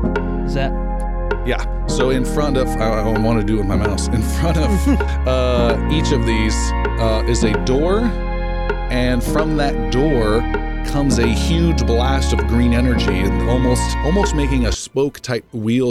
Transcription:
Already playing: string section F4
0.03 detuned saw bass F1, grand piano F3 G#3 C4 F4, string section C5 G#5
0.16 cross-stick
1.31 cross-stick
1.87 detuned saw bass D#1, grand piano D#3 G3 A#3 D#4, string section D#4 A#4 G5
2.00 cross-stick
3.16 cross-stick
3.72 detuned saw bass C#2, grand piano F3 G#3 C#4 F4, string section F4 C#5 G#5
3.85 cross-stick
5.00 cross-stick
5.57 detuned saw bass A#1, grand piano A#2 F3 A#3 C#4 F4, string section C#5 A#5
5.70 cross-stick
6.85 cross-stick
7.41 detuned saw bass F1, grand piano F3 G#3 C4 F4, string section C5 G#5
7.54 cross-stick
8.70 cross-stick
9.26 detuned saw bass D#1, grand piano D#3 G3 A#3 D#4, string section D#4 A#4 G5
9.39 cross-stick
10.54 cross-stick
11.11 detuned saw bass C#2, grand piano F3 G#3 C#4 F4, string section F4 C#5 G#5
11.23 cross-stick
12.39 cross-stick
12.95 detuned saw bass A#1, grand piano A#2 F3 A#3 C#4 F4, string section A#5
13.08 cross-stick
14.23 cross-stick

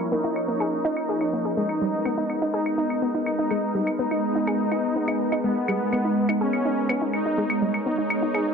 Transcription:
Already playing: analog synth pad F3 A#3 A#4 C#5, ambient pad C#4 A#4 C#5
0.12 synth pluck A#3, supersaw synth D#4
0.24 synth pluck E4
0.36 claves
0.48 synth pluck A#3
0.60 synth pluck G#4, claves
0.85 synth pluck D#4
0.97 claves
1.09 synth pluck G#4
1.21 synth pluck D#4, claves
1.33 synth pluck A#3
1.45 synth pluck G#4
1.57 analog synth pad G#3 B3 D#4 A#4, synth pluck G#3, ambient pad B3, supersaw synth D#4
1.69 claves
1.81 synth pluck G3
2.05 synth pluck B3, claves
2.18 synth pluck D#4
2.30 claves
2.35 ambient pad G#3
2.42 synth pluck D#4
2.54 supersaw synth D#4, synth pluck G#4
2.66 claves
2.78 synth pluck D#4
2.90 claves
3.02 synth pluck B3
3.14 synth pluck D#4
3.26 supersaw synth D#4, claves
3.32 ambient pad D#5
3.39 synth pluck D#4
3.51 synth pluck G#3, claves
3.75 synth pluck G3
3.87 claves
3.99 synth pluck B3, supersaw synth D#4
4.11 synth pluck D#4, claves
4.35 synth pluck D#4
4.47 synth pluck G#4, claves
4.72 synth pluck D#4, claves
4.96 synth pluck B3
5.08 synth pluck D#4, claves
5.32 synth pluck D#4, claves
5.44 synth pluck G#3, supersaw synth B3
5.68 synth pluck G3, claves
5.93 synth pluck B3, claves
6.05 synth pluck D#4
6.29 synth pluck D#4, claves
6.41 supersaw synth C#4, synth pluck G#4
6.50 ambient pad C#5, claves
6.65 synth pluck D#4
6.89 synth pluck B3, claves
7.02 synth pluck D#4
7.13 supersaw synth D#4, claves
7.26 synth pluck D#4
7.38 synth pluck G#3
7.50 claves
7.62 synth pluck G3
7.74 claves
7.86 synth pluck B3, supersaw synth D#4
7.98 synth pluck D#4
8.10 claves
8.22 synth pluck D#4
8.34 synth pluck G#4, claves

